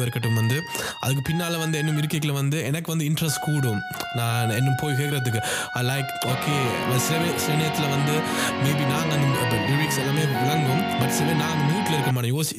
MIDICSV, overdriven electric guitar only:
0, 0, Header, 1, 2, 480
1, 0, Start_track
1, 0, Key_signature, 6, "major"
1, 0, Tempo, 673401
1, 160, Time_signature, 6, 3, 24, 8
1, 8631, End_track
2, 0, Start_track
2, 0, Title_t, "Overdriven electric guitar"
2, 0, Program_c, 0, 29
2, 4481, Note_on_c, 0, 54, 89
2, 4487, Note_on_c, 0, 58, 80
2, 4491, Note_on_c, 0, 61, 101
2, 4493, Note_on_c, 0, 66, 100
2, 4500, Note_on_c, 0, 70, 92
2, 4721, Note_off_c, 0, 54, 0
2, 4725, Note_off_c, 0, 58, 0
2, 4729, Note_on_c, 0, 54, 78
2, 4730, Note_off_c, 0, 61, 0
2, 4733, Note_off_c, 0, 66, 0
2, 4733, Note_on_c, 0, 58, 73
2, 4738, Note_off_c, 0, 70, 0
2, 4739, Note_on_c, 0, 61, 78
2, 4741, Note_on_c, 0, 66, 88
2, 4746, Note_on_c, 0, 70, 81
2, 4955, Note_off_c, 0, 54, 0
2, 4961, Note_off_c, 0, 58, 0
2, 4964, Note_on_c, 0, 54, 92
2, 4966, Note_off_c, 0, 61, 0
2, 4969, Note_off_c, 0, 66, 0
2, 4969, Note_on_c, 0, 58, 91
2, 4972, Note_off_c, 0, 70, 0
2, 4974, Note_on_c, 0, 61, 92
2, 4978, Note_on_c, 0, 66, 92
2, 4981, Note_on_c, 0, 70, 97
2, 5194, Note_off_c, 0, 54, 0
2, 5202, Note_off_c, 0, 58, 0
2, 5202, Note_off_c, 0, 61, 0
2, 5203, Note_on_c, 0, 54, 81
2, 5209, Note_off_c, 0, 66, 0
2, 5210, Note_on_c, 0, 58, 78
2, 5211, Note_on_c, 0, 61, 85
2, 5214, Note_off_c, 0, 70, 0
2, 5217, Note_on_c, 0, 66, 89
2, 5223, Note_on_c, 0, 70, 82
2, 5437, Note_off_c, 0, 54, 0
2, 5443, Note_off_c, 0, 58, 0
2, 5445, Note_on_c, 0, 54, 94
2, 5448, Note_off_c, 0, 61, 0
2, 5452, Note_on_c, 0, 58, 87
2, 5454, Note_off_c, 0, 66, 0
2, 5456, Note_off_c, 0, 70, 0
2, 5456, Note_on_c, 0, 61, 99
2, 5462, Note_on_c, 0, 66, 96
2, 5464, Note_on_c, 0, 70, 89
2, 5679, Note_off_c, 0, 54, 0
2, 5685, Note_off_c, 0, 58, 0
2, 5688, Note_on_c, 0, 54, 91
2, 5689, Note_off_c, 0, 61, 0
2, 5694, Note_off_c, 0, 66, 0
2, 5694, Note_on_c, 0, 58, 84
2, 5696, Note_off_c, 0, 70, 0
2, 5697, Note_on_c, 0, 61, 91
2, 5702, Note_on_c, 0, 66, 94
2, 5705, Note_on_c, 0, 70, 90
2, 5917, Note_off_c, 0, 54, 0
2, 5922, Note_off_c, 0, 58, 0
2, 5926, Note_on_c, 0, 54, 87
2, 5928, Note_off_c, 0, 61, 0
2, 5931, Note_off_c, 0, 66, 0
2, 5931, Note_on_c, 0, 58, 83
2, 5936, Note_off_c, 0, 70, 0
2, 5937, Note_on_c, 0, 61, 91
2, 5940, Note_on_c, 0, 66, 93
2, 5944, Note_on_c, 0, 70, 105
2, 6158, Note_off_c, 0, 54, 0
2, 6164, Note_off_c, 0, 58, 0
2, 6166, Note_on_c, 0, 54, 81
2, 6169, Note_off_c, 0, 61, 0
2, 6172, Note_off_c, 0, 66, 0
2, 6173, Note_on_c, 0, 58, 80
2, 6175, Note_off_c, 0, 70, 0
2, 6178, Note_on_c, 0, 61, 92
2, 6180, Note_on_c, 0, 66, 87
2, 6184, Note_on_c, 0, 70, 85
2, 6393, Note_off_c, 0, 54, 0
2, 6396, Note_off_c, 0, 58, 0
2, 6399, Note_off_c, 0, 61, 0
2, 6400, Note_off_c, 0, 66, 0
2, 6401, Note_off_c, 0, 70, 0
2, 6402, Note_on_c, 0, 52, 99
2, 6406, Note_on_c, 0, 59, 102
2, 6413, Note_on_c, 0, 64, 104
2, 6417, Note_on_c, 0, 71, 110
2, 6632, Note_off_c, 0, 52, 0
2, 6639, Note_off_c, 0, 59, 0
2, 6641, Note_on_c, 0, 52, 84
2, 6642, Note_off_c, 0, 64, 0
2, 6645, Note_off_c, 0, 71, 0
2, 6647, Note_on_c, 0, 59, 87
2, 6650, Note_on_c, 0, 64, 86
2, 6654, Note_on_c, 0, 71, 93
2, 6869, Note_off_c, 0, 52, 0
2, 6872, Note_off_c, 0, 59, 0
2, 6874, Note_off_c, 0, 64, 0
2, 6876, Note_off_c, 0, 71, 0
2, 6884, Note_on_c, 0, 49, 108
2, 6893, Note_on_c, 0, 56, 102
2, 6896, Note_on_c, 0, 61, 107
2, 6899, Note_on_c, 0, 68, 120
2, 7116, Note_off_c, 0, 49, 0
2, 7122, Note_off_c, 0, 56, 0
2, 7125, Note_on_c, 0, 49, 90
2, 7128, Note_off_c, 0, 61, 0
2, 7130, Note_off_c, 0, 68, 0
2, 7131, Note_on_c, 0, 56, 87
2, 7137, Note_on_c, 0, 61, 96
2, 7139, Note_on_c, 0, 68, 110
2, 7350, Note_off_c, 0, 49, 0
2, 7353, Note_off_c, 0, 56, 0
2, 7356, Note_off_c, 0, 61, 0
2, 7357, Note_off_c, 0, 68, 0
2, 7362, Note_on_c, 0, 54, 84
2, 7370, Note_on_c, 0, 58, 90
2, 7372, Note_on_c, 0, 61, 108
2, 7378, Note_on_c, 0, 66, 105
2, 7379, Note_on_c, 0, 70, 100
2, 7597, Note_off_c, 0, 54, 0
2, 7602, Note_off_c, 0, 58, 0
2, 7605, Note_off_c, 0, 61, 0
2, 7605, Note_on_c, 0, 54, 78
2, 7610, Note_off_c, 0, 66, 0
2, 7610, Note_on_c, 0, 58, 81
2, 7614, Note_off_c, 0, 70, 0
2, 7614, Note_on_c, 0, 61, 97
2, 7619, Note_on_c, 0, 66, 89
2, 7623, Note_on_c, 0, 70, 88
2, 7832, Note_off_c, 0, 54, 0
2, 7837, Note_off_c, 0, 58, 0
2, 7841, Note_on_c, 0, 54, 90
2, 7844, Note_off_c, 0, 61, 0
2, 7846, Note_off_c, 0, 66, 0
2, 7846, Note_on_c, 0, 58, 101
2, 7851, Note_off_c, 0, 70, 0
2, 7852, Note_on_c, 0, 61, 106
2, 7854, Note_on_c, 0, 66, 95
2, 7859, Note_on_c, 0, 70, 98
2, 8070, Note_off_c, 0, 54, 0
2, 8076, Note_off_c, 0, 58, 0
2, 8079, Note_on_c, 0, 54, 78
2, 8080, Note_off_c, 0, 61, 0
2, 8084, Note_on_c, 0, 58, 92
2, 8085, Note_off_c, 0, 66, 0
2, 8088, Note_off_c, 0, 70, 0
2, 8088, Note_on_c, 0, 61, 97
2, 8093, Note_on_c, 0, 66, 94
2, 8097, Note_on_c, 0, 70, 95
2, 8311, Note_off_c, 0, 54, 0
2, 8318, Note_off_c, 0, 58, 0
2, 8320, Note_on_c, 0, 54, 98
2, 8323, Note_off_c, 0, 61, 0
2, 8325, Note_off_c, 0, 66, 0
2, 8326, Note_on_c, 0, 58, 93
2, 8329, Note_off_c, 0, 70, 0
2, 8332, Note_on_c, 0, 61, 102
2, 8334, Note_on_c, 0, 66, 101
2, 8338, Note_on_c, 0, 70, 99
2, 8547, Note_off_c, 0, 54, 0
2, 8553, Note_off_c, 0, 58, 0
2, 8556, Note_on_c, 0, 54, 90
2, 8558, Note_off_c, 0, 61, 0
2, 8562, Note_on_c, 0, 58, 84
2, 8563, Note_off_c, 0, 66, 0
2, 8567, Note_off_c, 0, 70, 0
2, 8567, Note_on_c, 0, 61, 97
2, 8572, Note_on_c, 0, 66, 100
2, 8575, Note_on_c, 0, 70, 108
2, 8631, Note_off_c, 0, 54, 0
2, 8631, Note_off_c, 0, 58, 0
2, 8631, Note_off_c, 0, 61, 0
2, 8631, Note_off_c, 0, 66, 0
2, 8631, Note_off_c, 0, 70, 0
2, 8631, End_track
0, 0, End_of_file